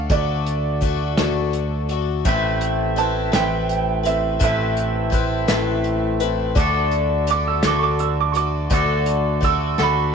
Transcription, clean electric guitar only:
2.26 3.37 A2 medium
2.26 3.36 A3 medium
2.26 3.35 C4 medium
2.26 3.34 E4 medium
2.26 3.33 B4 medium
3.34 4.41 A2 medium
3.34 4.43 A3 medium
3.34 4.40 C4 medium
3.34 4.40 E4 medium
3.34 4.39 B4 medium
4.42 5.47 A2 medium
4.42 5.51 A3 medium
4.42 5.48 C4 medium
4.42 5.49 E4 medium
4.42 5.48 B4 loud
5.50 6.56 A2 medium
5.50 6.56 A3 medium
5.50 6.56 C4 medium
5.50 6.55 E4 medium
5.50 6.55 B4 medium
6.57 7.67 D3 medium
6.57 7.66 D4 medium
6.57 7.65 F#4 medium
6.57 7.64 A4 loud
7.64 8.70 D3 medium
7.64 8.72 D4 medium
7.64 8.70 F#4 medium
7.64 8.73 A4 medium
8.71 9.77 D3 medium
8.71 9.77 D4 medium
8.71 9.78 F#4 medium
8.71 9.77 A4 loud
9.79 10.14 D3 medium
9.79 10.14 D4 medium
9.79 10.14 F#4 medium
9.79 10.14 A4 medium

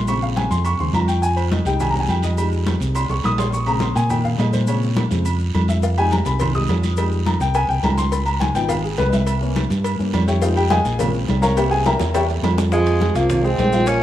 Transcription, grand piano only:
0.08 0.78 C#3 medium
0.08 0.78 G#3 soft
0.08 0.79 C4 medium
0.08 0.22 C#6 loud
0.23 0.36 F5 medium
0.36 0.50 G#5 medium
0.51 0.65 C6 loud
0.66 0.80 C#6 loud
0.79 0.93 C#3 soft
0.79 0.93 G#3 soft
0.79 0.93 C4 soft
0.79 0.94 C6 medium
0.94 1.08 A#5 medium
1.08 1.22 G5 medium
1.22 1.37 G#5 loud
1.36 1.51 C5 medium
1.51 1.65 D#5 medium
1.66 2.35 G3 medium
1.66 2.36 G#3 medium
1.66 2.37 D#4 medium
1.66 1.80 G5 loud
1.81 1.90 G#5 medium
1.90 1.99 A#5 medium
1.99 2.09 G#5 medium
2.09 2.23 G5 medium
2.24 2.64 D#5 medium
2.37 3.48 G3 medium
2.37 3.49 G#3 soft
2.37 3.49 D#4 medium
2.95 3.09 C6 loud
3.10 3.24 C#6 medium
3.25 3.39 D#6 loud
3.39 3.53 C6 medium
3.53 3.67 C#6 loud
3.67 3.86 C#3 medium
3.67 3.86 G#3 medium
3.67 3.87 C4 medium
3.67 3.81 A#5 loud
3.82 3.96 C6 medium
3.96 4.10 G#5 loud
4.10 4.24 G5 medium
4.25 4.39 F5 medium
4.38 4.53 D#5 medium
4.53 4.67 C5 medium
4.67 4.87 C#3 medium
4.67 4.87 G#3 medium
4.67 4.87 C4 medium
4.67 4.95 C#5 medium
5.10 5.23 C#3 medium
5.10 5.24 G#3 medium
5.10 5.24 C4 medium
5.69 5.83 E5 medium
5.83 5.97 F5 medium
5.98 6.38 G3 medium
5.98 6.39 G#3 medium
5.98 6.39 D#4 medium
5.98 6.12 G#5 loud
6.12 6.26 A#5 medium
6.26 6.40 B5 loud
6.41 6.54 C6 medium
6.55 6.68 G3 soft
6.55 6.68 G#3 soft
6.55 6.68 D#4 medium
6.55 6.64 D#6 loud
6.97 7.16 G3 medium
6.97 7.17 G#3 medium
6.97 7.17 D#4 medium
7.26 7.40 A#5 medium
7.41 7.55 G5 loud
7.55 7.69 G#5 loud
7.69 7.83 G5 medium
7.84 7.98 A#5 medium
7.98 8.12 C6 loud
8.12 8.26 B5 medium
8.26 8.40 A#5 medium
8.40 8.55 G#5 medium
8.54 8.74 F3 medium
8.54 8.74 B3 medium
8.54 8.75 D#4 medium
8.54 8.69 G5 loud
8.69 8.83 F5 medium
8.84 8.98 G#4 medium
8.98 9.12 B4 medium
9.08 9.11 D#5 medium
9.13 9.81 E5 medium
9.41 9.60 E3 medium
9.41 9.61 A#3 medium
9.41 9.61 C#4 medium
9.99 10.12 E3 medium
9.99 10.12 A#3 soft
9.99 10.12 C#4 soft
10.28 10.42 G4 medium
10.28 10.42 C#5 medium
10.28 10.42 E5 medium
10.28 10.42 G5 medium
10.41 10.61 G3 medium
10.41 10.61 G#3 medium
10.41 10.61 D#4 medium
10.41 10.56 F4 medium
10.41 10.56 G#4 medium
10.41 10.56 C5 medium
10.41 10.56 F5 medium
10.56 10.71 G4 medium
10.56 10.70 G5 loud
10.70 10.98 G#4 medium
10.70 10.97 D#5 medium
10.70 10.98 F5 medium
10.70 10.97 G#5 loud
10.98 11.54 C#3 medium
10.98 11.54 G#3 soft
10.98 11.54 C4 medium
10.98 11.14 F4 medium
10.98 11.14 A#4 medium
10.98 11.14 C#5 medium
10.98 11.13 F5 medium
11.42 11.56 A#4 medium
11.42 11.56 C#5 medium
11.42 11.56 F5 medium
11.42 11.56 A#5 loud
11.56 12.68 E3 medium
11.56 12.68 A#3 medium
11.56 12.68 C#4 medium
11.56 11.71 G4 medium
11.56 11.71 C#5 medium
11.56 11.71 E5 medium
11.56 11.71 G5 medium
11.71 11.85 G#4 medium
11.71 11.85 G#5 loud
11.86 12.13 A#4 medium
11.86 12.13 E5 medium
11.86 12.13 G5 medium
11.86 12.13 A#5 loud
12.15 12.24 G4 medium
12.15 12.24 C#5 medium
12.15 12.24 E5 medium
12.15 12.23 G5 medium
12.72 12.96 F3 medium
12.72 12.96 F4 medium
12.72 12.96 F5 medium
13.01 13.13 G#3 medium
13.01 13.13 G#4 medium
13.01 13.13 C5 medium
13.15 13.39 F3 medium
13.15 13.39 F4 medium
13.15 13.39 F5 medium
13.44 13.56 G#3 medium
13.44 13.56 G#4 medium
13.44 13.56 C5 medium
13.59 13.71 G#3 medium
13.59 13.71 G#4 medium
13.59 13.71 C5 medium
13.72 13.96 F3 medium
13.72 13.96 F4 medium
13.72 13.97 F5 medium

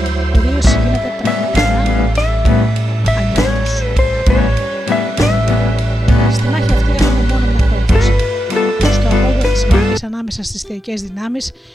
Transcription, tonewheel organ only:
0.00 0.61 F#3 medium
0.00 0.61 E4 medium
0.00 0.61 C5 medium
0.63 0.94 G#3 medium
0.63 0.94 D4 medium
0.63 0.94 C5 medium
0.92 4.22 G3 medium
0.92 4.22 C#4 medium
0.92 4.22 A4 medium
4.26 7.85 G3 medium
4.26 7.85 C#4 medium
4.26 7.85 B4 medium
7.88 9.97 A3 medium
7.88 9.97 F4 medium
7.88 9.97 B4 medium

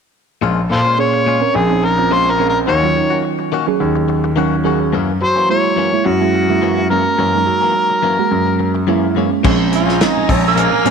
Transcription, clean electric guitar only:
0.41 0.60 A#2 medium
0.41 0.60 G#3 medium
0.41 0.60 C#4 medium
0.41 0.61 F4 medium
0.70 muted clean electric guitar stroke soft
0.85 0.97 G#3 soft
0.85 0.98 C#4 soft
0.85 0.98 F4 soft
0.98 muted clean electric guitar stroke soft
1.14 muted clean electric guitar stroke soft
1.26 1.42 A#2 medium
1.26 1.42 G#3 medium
1.26 1.42 C#4 medium
1.26 1.41 F4 medium
1.42 muted clean electric guitar stroke soft
1.70 muted clean electric guitar stroke soft
1.83 muted clean electric guitar stroke soft
1.98 muted clean electric guitar stroke soft
2.11 2.29 A#2 medium
2.11 2.29 G#3 medium
2.11 2.30 C#4 medium
2.11 2.30 F4 medium
2.38 2.54 A#2 medium
2.38 2.55 G#3 medium
2.38 2.54 C#4 medium
2.38 2.53 F4 medium
2.54 muted clean electric guitar stroke soft
2.67 2.85 D#3 medium
2.67 2.86 A#3 medium
2.67 2.86 C#4 medium
2.67 2.86 F#4 medium
2.95 muted clean electric guitar stroke soft
3.10 3.23 A#3 soft
3.10 3.24 C#4 soft
3.10 3.24 F#4 soft
3.24 muted clean electric guitar stroke soft
3.39 muted clean electric guitar stroke soft
3.52 3.67 D#3 medium
3.52 3.68 A#3 medium
3.52 3.67 C#4 medium
3.52 3.66 F#4 medium
3.67 muted clean electric guitar stroke soft
3.95 muted clean electric guitar stroke soft
4.08 muted clean electric guitar stroke soft
4.24 muted clean electric guitar stroke soft
4.36 4.54 D#3 medium
4.36 4.55 A#3 medium
4.36 4.55 C#4 medium
4.36 4.55 F#4 medium
4.64 4.80 D#3 medium
4.64 4.80 A#3 medium
4.64 4.80 C#4 medium
4.64 4.79 F#4 medium
4.80 muted clean electric guitar stroke soft
4.93 5.11 F#2 medium
4.93 5.11 E3 medium
4.93 5.11 A#3 medium
4.93 5.12 C#4 medium
5.21 muted clean electric guitar stroke soft
5.36 5.48 E3 soft
5.36 5.49 A#3 soft
5.36 5.49 C#4 soft
5.49 muted clean electric guitar stroke soft
5.64 muted clean electric guitar stroke soft
5.76 5.92 F#2 medium
5.76 5.93 E3 medium
5.76 5.92 A#3 medium
5.76 5.91 C#4 medium
5.93 muted clean electric guitar stroke soft
6.21 muted clean electric guitar stroke soft
6.34 muted clean electric guitar stroke soft
6.49 muted clean electric guitar stroke soft
6.61 6.80 F#2 medium
6.61 6.80 E3 medium
6.61 6.81 A#3 medium
6.61 6.81 C#4 medium
6.90 7.05 F#2 medium
6.90 7.05 E3 soft
6.90 7.05 A#3 medium
6.90 7.04 C#4 medium
7.05 muted clean electric guitar stroke soft
7.18 7.36 F#2 medium
7.18 7.37 E3 medium
7.18 7.37 A#3 medium
7.18 7.37 C#4 medium
7.47 muted clean electric guitar stroke soft
7.61 7.74 E3 soft
7.61 7.75 A#3 soft
7.61 7.75 C#4 soft
7.75 muted clean electric guitar stroke soft
7.90 muted clean electric guitar stroke soft
8.03 8.18 F#2 medium
8.03 8.18 E3 medium
8.03 8.18 A#3 medium
8.03 8.17 C#4 medium
8.18 muted clean electric guitar stroke soft
8.46 muted clean electric guitar stroke soft
8.59 muted clean electric guitar stroke soft
8.75 muted clean electric guitar stroke soft
8.87 9.05 F#2 medium
8.87 9.06 E3 medium
8.87 9.06 A#3 medium
8.87 9.07 C#4 medium
9.15 9.31 F#2 medium
9.15 9.31 E3 medium
9.15 9.30 A#3 medium
9.15 9.30 C#4 medium
9.31 muted clean electric guitar stroke soft
9.43 9.59 A#2 medium
9.43 9.59 F3 medium
9.43 9.58 G#3 medium
9.43 9.58 C#4 medium
9.59 muted clean electric guitar stroke soft
9.72 muted clean electric guitar stroke soft
9.86 9.99 F3 soft
9.86 10.00 G#3 soft
9.86 10.00 C#4 soft
10.00 muted clean electric guitar stroke soft
10.28 muted clean electric guitar stroke soft
10.44 muted clean electric guitar stroke soft
10.56 10.72 A#2 medium
10.56 10.72 F3 medium
10.56 10.71 G#3 medium
10.56 10.71 C#4 medium
10.72 muted clean electric guitar stroke soft
10.85 10.90 A#2 medium
10.85 10.90 F3 medium
10.85 10.90 G#3 medium
10.85 10.90 C#4 medium

